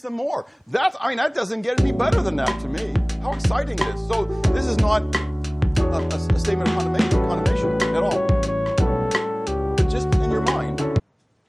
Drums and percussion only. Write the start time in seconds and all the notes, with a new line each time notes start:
1.78 kick, closed hi-hat
2.12 kick, closed hi-hat
2.46 cross-stick, closed hi-hat
2.78 closed hi-hat
2.96 kick
3.09 closed hi-hat
3.32 cross-stick
3.44 kick, closed hi-hat
3.78 cross-stick, closed hi-hat
4.13 closed hi-hat
4.44 kick, closed hi-hat
4.79 kick, closed hi-hat
5.13 cross-stick, closed hi-hat
5.44 closed hi-hat
5.62 kick
5.76 kick, closed hi-hat
5.99 cross-stick
6.11 closed hi-hat
6.30 kick
6.45 closed hi-hat
6.66 snare
6.80 closed hi-hat
6.99 snare
7.11 kick, closed hi-hat
7.46 kick, closed hi-hat
7.80 cross-stick, closed hi-hat
8.11 closed hi-hat
8.29 kick
8.43 closed hi-hat
8.66 cross-stick
8.78 kick, closed hi-hat
9.11 cross-stick, closed hi-hat
9.47 closed hi-hat
9.78 kick, closed hi-hat
10.12 kick, closed hi-hat
10.47 cross-stick, closed hi-hat
10.78 closed hi-hat
10.96 kick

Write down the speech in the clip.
them more. That's, I mean, that doesn't get any better than that to me. How exciting it is. So this is not a, a, a statement of condemnation at all. But just in your mind,